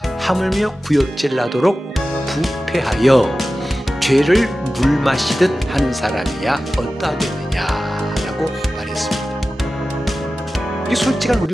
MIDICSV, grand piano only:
0, 0, Header, 1, 2, 480
1, 0, Start_track
1, 0, Tempo, 477707
1, 42, Time_signature, 4, 2, 24, 8
1, 11513, End_track
2, 0, Start_track
2, 0, Title_t, "Grand piano"
2, 0, Program_c, 0, 0
2, 0, Note_on_c, 0, 75, 55
2, 0, Note_on_c, 0, 80, 64
2, 38, Note_on_c, 0, 59, 81
2, 41, Note_on_c, 0, 64, 73
2, 43, Note_on_c, 0, 76, 96
2, 44, Note_on_c, 0, 52, 71
2, 44, Note_on_c, 0, 68, 76
2, 332, Note_off_c, 0, 80, 0
2, 336, Note_off_c, 0, 75, 0
2, 722, Note_off_c, 0, 59, 0
2, 723, Note_off_c, 0, 64, 0
2, 724, Note_off_c, 0, 76, 0
2, 725, Note_off_c, 0, 68, 0
2, 798, Note_off_c, 0, 52, 0
2, 1970, Note_on_c, 0, 64, 74
2, 1971, Note_on_c, 0, 49, 65
2, 1974, Note_on_c, 0, 68, 66
2, 1978, Note_on_c, 0, 73, 85
2, 2336, Note_off_c, 0, 64, 0
2, 2338, Note_off_c, 0, 68, 0
2, 2340, Note_off_c, 0, 73, 0
2, 2448, Note_on_c, 0, 64, 73
2, 2451, Note_on_c, 0, 68, 65
2, 2455, Note_on_c, 0, 73, 81
2, 2723, Note_off_c, 0, 49, 0
2, 2916, Note_off_c, 0, 68, 0
2, 2918, Note_off_c, 0, 73, 0
2, 2925, Note_on_c, 0, 59, 77
2, 2928, Note_off_c, 0, 64, 0
2, 2929, Note_on_c, 0, 61, 70
2, 2931, Note_on_c, 0, 68, 72
2, 2932, Note_on_c, 0, 49, 63
2, 2932, Note_on_c, 0, 65, 73
2, 2933, Note_on_c, 0, 73, 86
2, 3178, Note_off_c, 0, 59, 0
2, 3180, Note_off_c, 0, 61, 0
2, 3181, Note_off_c, 0, 65, 0
2, 3181, Note_off_c, 0, 68, 0
2, 3182, Note_off_c, 0, 73, 0
2, 3240, Note_on_c, 0, 59, 73
2, 3241, Note_on_c, 0, 61, 64
2, 3241, Note_on_c, 0, 68, 62
2, 3242, Note_on_c, 0, 65, 62
2, 3244, Note_on_c, 0, 73, 75
2, 3683, Note_off_c, 0, 49, 0
2, 3715, Note_off_c, 0, 59, 0
2, 3716, Note_off_c, 0, 61, 0
2, 3716, Note_off_c, 0, 65, 0
2, 3716, Note_off_c, 0, 68, 0
2, 3718, Note_off_c, 0, 73, 0
2, 3884, Note_on_c, 0, 61, 77
2, 3890, Note_on_c, 0, 49, 67
2, 3890, Note_on_c, 0, 70, 90
2, 3891, Note_on_c, 0, 66, 72
2, 4253, Note_off_c, 0, 61, 0
2, 4256, Note_off_c, 0, 70, 0
2, 4257, Note_off_c, 0, 66, 0
2, 4368, Note_on_c, 0, 61, 76
2, 4370, Note_on_c, 0, 66, 67
2, 4377, Note_on_c, 0, 72, 79
2, 4641, Note_off_c, 0, 49, 0
2, 4843, Note_on_c, 0, 56, 88
2, 4846, Note_on_c, 0, 59, 89
2, 4847, Note_off_c, 0, 61, 0
2, 4848, Note_off_c, 0, 66, 0
2, 4848, Note_on_c, 0, 62, 85
2, 4848, Note_on_c, 0, 65, 85
2, 4850, Note_on_c, 0, 46, 78
2, 4851, Note_on_c, 0, 70, 106
2, 4852, Note_off_c, 0, 72, 0
2, 5096, Note_off_c, 0, 56, 0
2, 5097, Note_off_c, 0, 59, 0
2, 5098, Note_off_c, 0, 62, 0
2, 5098, Note_off_c, 0, 65, 0
2, 5100, Note_off_c, 0, 70, 0
2, 5149, Note_on_c, 0, 56, 82
2, 5153, Note_on_c, 0, 59, 77
2, 5155, Note_on_c, 0, 62, 81
2, 5156, Note_on_c, 0, 65, 81
2, 5160, Note_on_c, 0, 67, 92
2, 5600, Note_off_c, 0, 46, 0
2, 5628, Note_off_c, 0, 56, 0
2, 5630, Note_off_c, 0, 59, 0
2, 5631, Note_off_c, 0, 62, 0
2, 5632, Note_off_c, 0, 65, 0
2, 5634, Note_off_c, 0, 67, 0
2, 5807, Note_on_c, 0, 51, 68
2, 5807, Note_on_c, 0, 58, 84
2, 5808, Note_on_c, 0, 63, 76
2, 5813, Note_on_c, 0, 67, 89
2, 6173, Note_off_c, 0, 58, 0
2, 6173, Note_off_c, 0, 63, 0
2, 6176, Note_off_c, 0, 67, 0
2, 6281, Note_on_c, 0, 58, 72
2, 6285, Note_on_c, 0, 63, 64
2, 6289, Note_on_c, 0, 67, 82
2, 6557, Note_off_c, 0, 51, 0
2, 6762, Note_off_c, 0, 58, 0
2, 6764, Note_off_c, 0, 63, 0
2, 6766, Note_off_c, 0, 67, 0
2, 7072, Note_on_c, 0, 58, 70
2, 7074, Note_on_c, 0, 63, 64
2, 7080, Note_on_c, 0, 64, 61
2, 7121, Note_off_c, 0, 64, 0
2, 7136, Note_on_c, 0, 65, 77
2, 7548, Note_off_c, 0, 58, 0
2, 7549, Note_off_c, 0, 63, 0
2, 7580, Note_off_c, 0, 65, 0
2, 7722, Note_on_c, 0, 44, 64
2, 7722, Note_on_c, 0, 60, 75
2, 7725, Note_on_c, 0, 63, 68
2, 7729, Note_on_c, 0, 68, 90
2, 8088, Note_off_c, 0, 60, 0
2, 8090, Note_off_c, 0, 63, 0
2, 8092, Note_off_c, 0, 68, 0
2, 8205, Note_on_c, 0, 57, 55
2, 8208, Note_on_c, 0, 63, 68
2, 8209, Note_on_c, 0, 66, 78
2, 8259, Note_on_c, 0, 60, 72
2, 8280, Note_off_c, 0, 57, 0
2, 8473, Note_off_c, 0, 44, 0
2, 8683, Note_off_c, 0, 63, 0
2, 8684, Note_off_c, 0, 66, 0
2, 8708, Note_off_c, 0, 60, 0
2, 8988, Note_on_c, 0, 57, 55
2, 8992, Note_on_c, 0, 63, 59
2, 8995, Note_on_c, 0, 68, 76
2, 9032, Note_off_c, 0, 57, 0
2, 9044, Note_on_c, 0, 60, 70
2, 9466, Note_off_c, 0, 63, 0
2, 9467, Note_off_c, 0, 68, 0
2, 9492, Note_off_c, 0, 60, 0
2, 9638, Note_on_c, 0, 61, 79
2, 9641, Note_on_c, 0, 49, 71
2, 9645, Note_on_c, 0, 64, 72
2, 9649, Note_on_c, 0, 68, 84
2, 10004, Note_off_c, 0, 61, 0
2, 10008, Note_off_c, 0, 64, 0
2, 10009, Note_off_c, 0, 68, 0
2, 10116, Note_on_c, 0, 61, 70
2, 10122, Note_on_c, 0, 64, 70
2, 10125, Note_on_c, 0, 68, 78
2, 10390, Note_off_c, 0, 49, 0
2, 10585, Note_off_c, 0, 64, 0
2, 10595, Note_off_c, 0, 61, 0
2, 10595, Note_on_c, 0, 56, 81
2, 10599, Note_off_c, 0, 68, 0
2, 10599, Note_on_c, 0, 62, 75
2, 10600, Note_on_c, 0, 64, 72
2, 10601, Note_on_c, 0, 52, 68
2, 10603, Note_on_c, 0, 66, 72
2, 10606, Note_on_c, 0, 71, 87
2, 10846, Note_off_c, 0, 56, 0
2, 10848, Note_off_c, 0, 62, 0
2, 10848, Note_off_c, 0, 64, 0
2, 10850, Note_off_c, 0, 66, 0
2, 10851, Note_off_c, 0, 71, 0
2, 10905, Note_on_c, 0, 56, 72
2, 10907, Note_on_c, 0, 62, 63
2, 10909, Note_on_c, 0, 66, 61
2, 10910, Note_on_c, 0, 64, 62
2, 10913, Note_on_c, 0, 74, 75
2, 11349, Note_off_c, 0, 52, 0
2, 11379, Note_off_c, 0, 56, 0
2, 11381, Note_off_c, 0, 62, 0
2, 11382, Note_off_c, 0, 64, 0
2, 11382, Note_off_c, 0, 66, 0
2, 11384, Note_off_c, 0, 74, 0
2, 11513, End_track
0, 0, End_of_file